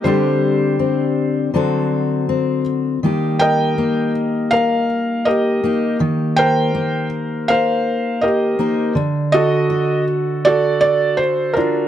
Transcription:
<<
  \new Staff \with { instrumentName = "Felt piano" } { \time 4/4 \key d \phrygian \tempo 4 = 81 << { c''2.~ c''8 r8 | r8 g''4 r8 f''4 ees''4 | r8 g''4 r8 f''4 ees''4 | r8 ees''4 r8 d''8 d''8 c''8 bes'8 | } \\ { <g' a'>2.~ <g' a'>8 r8 | r8 <bes' ees''>4. bes'4 <g' bes'>4 | r8 <bes' c''>4. <bes' c''>4 <g' bes'>4 | r8 <fis' a'>4. <fis' a'>4. <d' f'>8 | } >> }
  \new Staff \with { instrumentName = "Steel-string acoustic guitar" } { \time 4/4 \key d \phrygian << { <g c' d' g'>4 c'4 <fis c' fis' a'>4 c'4 | <g bes ees' g'>4 bes2~ bes8 <bes ees' g'>8~ | <bes ees' g'>4 bes2~ bes8 <bes ees' bes'>8 | r4 fis'2~ fis'8 fis'8 | } \\ { d2 d2 | ees1 | ees1 | d1 | } >> }
>>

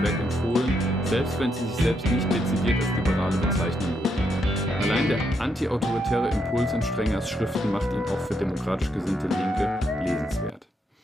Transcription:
<<
  \new Staff \with { instrumentName = "Flute" } { \time 7/8 \key e \minor \tempo 4 = 120 r2. r8 | r2. r8 | r2. r8 | r4 g''4 e''4 d''8 |
cis''4 b'2 r8 | r4 fis''4 e''4 d''8 | }
  \new Staff \with { instrumentName = "Tonewheel organ" } { \time 7/8 \key e \minor <e b g' b'>2.~ <e b g' b'>8~ | <e b g' b'>2.~ <e b g' b'>8~ | <e b g' b'>2.~ <e b g' b'>8 | r2. r8 |
r2. r8 | r2. r8 | }
  \new Staff \with { instrumentName = "Synth drone" } { \clef bass \time 7/8 \key e \minor <e, b,>2.~ <e, b,>8~ | <e, b,>2.~ <e, b,>8~ | <e, b,>2.~ <e, b,>8 | r2. r8 |
r2. r8 | r2. r8 | }
  \new Staff \with { instrumentName = "Clean electric guitar" } { \clef bass \time 7/8 \key e \minor e,16 e,8 r8 fis,4 e,8 r8. | e,16 r16 fis,4~ fis,16 b,8 e,16 fis,8. g,16 | e,16 e,8 r8 fis,8 g,8 fis,16 d16 a,8 c16 | r2. r8 |
r2. r8 | r2. r8 | }
  \new Staff \with { instrumentName = "Fingered electric bass" } { \clef bass \time 7/8 \key e \minor e,,16 e,,8 r8 fis,,4 e,,8 r8. | e,,16 r16 fis,,4~ fis,,16 b,,8 e,,16 fis,,8. g,,16 | e,,16 e,,8 r8 fis,,8 g,,8 fis,,16 d,16 a,,8 c,16 | e,,8 e,,8 a,,8 b,,8 e,,8 e,,8 b,,8 |
e,,8 e,,8 a,,8 b,,8 e,,8 e,,8 b,,8 | d,8 d,8 g,8 a,8 d,8 d,8 a,,8 | }
  \new DrumStaff \with { instrumentName = "Drums" } \drummode { \time 7/8 <hh bd>8 hh8 <hh sn>16 bd16 hh8 <hh sn>8 hh8 hh8 | <hh bd>8 <hh bd>8 <hh sn>8 hh16 bd16 hh8 <hh bd>8 hh16 bd16 | <hh bd>8 <hh sn>8 <hh sn>16 bd16 <hh sn>16 bd16 hh8 hh16 sn16 toml16 tomfh16 | <hh bd>8 hh8 <hh sn>8 <hh bd>8 <hh bd>8 hh8 <hh bd>8 |
<hh bd>8 hh8 <hh sn>8 <hh bd>8 <hh sn>8 hh8 hh8 | <hh bd>8 hh8 <hh sn>8 <hh bd>8 <hh bd>8 hh8 <hh bd>8 | }
>>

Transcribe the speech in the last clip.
Werk empfohlen, selbst wenn sie sich selbst nicht dezidiert als Liberale bezeichnen würden. Allein der antiautoritäre Impuls in Strengers Schriften macht ihn auch für demokratisch gesinnte Linke lesenswert.